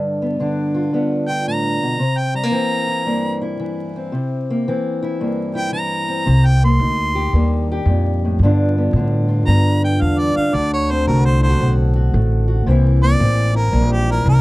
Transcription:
Already playing: G2 D3
0.22 B3
0.40 D3 D4
0.75 F4
0.93 G2 B3
1.28 F4 G5
1.47 A2 A#5
1.82 B2
1.99 C3
2.18 G5
2.34 G3 A#5
2.43 A#3
2.51 E3 C4
2.88 E4
3.06 G2 A#3
3.41 E4
3.60 E3
3.96 C4
4.12 C3
4.50 A#3
4.68 E3 C4
5.03 E4
5.20 G2 A#3
5.55 E4 G5
5.72 E3 A#5
6.08 C4
6.25 C2 C3
6.46 G5
6.64 A#3 C6
6.80 D2 D#4
7.15 G4
7.33 D#2 G2 A#3
7.72 G4
7.85 F2 A#2
8.25 A2
8.39 G2 D3
8.44 B3 D4 F4
8.78 B3
8.93 A2 D3 D4
9.28 F4
9.46 G2 B3 A#5
9.82 F4 G5
10.01 E2 D3 F5
10.19 D5
10.35 D4 F5, muted upright bass stroke
10.52 D2 D3 D5
10.74 C#5
10.91 C4 C5
11.07 C2 A3 F#4 A#4
11.25 C5
11.41 E4 C5
11.49 F#4
11.60 B1 A2 C4
11.96 F#4
12.14 A1 A3
12.48 F#4
12.66 C2 C3 E3 A#3 C4
12.70 E4
13.03 A#3 D5
13.20 A1 E3 C4
13.55 E4 A#4
13.72 A#1 G2 A#3
13.92 G4
14.10 E4 A#4
14.25 C2 E3 A#4

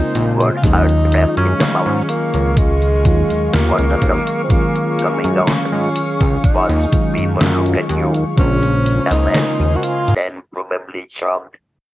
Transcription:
Already playing: C#3 G#3 A#3 C4 D#4 F4 A#4 G#5 C6
0.15 A#1, closed hi-hat
0.40 closed hi-hat
0.57 F4
0.62 D#2 D#3 F#3 G#3 C#4 D#4 F4 G#4 F5 C#6, kick, closed hi-hat
0.89 closed hi-hat
1.12 closed hi-hat
1.37 F#2 C#4, closed hi-hat
1.60 snare, closed hi-hat
1.86 G#2
2.09 A#3, closed hi-hat
2.34 C#2, closed hi-hat
2.57 G#3, kick, closed hi-hat
2.82 closed hi-hat
3.05 D#2 D#3 F#3 G#3 C#4 F4, kick, closed hi-hat
3.30 D#2, closed hi-hat
3.54 D#2 A#3, snare, closed hi-hat
3.79 C#2, closed hi-hat
4.02 D#2, kick, closed hi-hat
4.27 closed hi-hat
4.44 C4
4.49 D#3 F#3 G#3 A#3 C#4 F4, kick, closed hi-hat
4.76 closed hi-hat
4.99 closed hi-hat
5.24 F#2, closed hi-hat
5.47 C#4, snare, closed hi-hat
5.72 G#2
5.96 closed hi-hat
6.21 C#2, kick, closed hi-hat
6.44 D#4, kick, closed hi-hat
6.69 D#2, closed hi-hat
6.92 D#3 F#3 G#3 C#4 F4, kick, closed hi-hat
7.18 F#2, closed hi-hat
7.41 F#2, snare, closed hi-hat
7.66 closed hi-hat
7.89 D#2, closed hi-hat
8.14 closed hi-hat
8.36 A#1 C#3 G#3 A#3 C#4 F4 A#4 C5 G#5 C6, kick, closed hi-hat
8.63 closed hi-hat
8.86 closed hi-hat
9.11 C#2 D#4, closed hi-hat
9.35 snare, closed hi-hat
9.60 D#2
9.76 F#4
9.83 F4, closed hi-hat
10.08 G#2, closed hi-hat

